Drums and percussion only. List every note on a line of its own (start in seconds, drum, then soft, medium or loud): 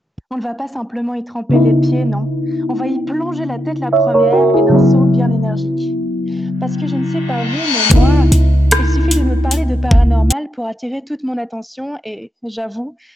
7.91 kick loud
7.91 closed hi-hat medium
8.32 closed hi-hat medium
8.71 cross-stick loud
8.71 closed hi-hat medium
9.11 closed hi-hat medium
9.51 closed hi-hat medium
9.91 kick medium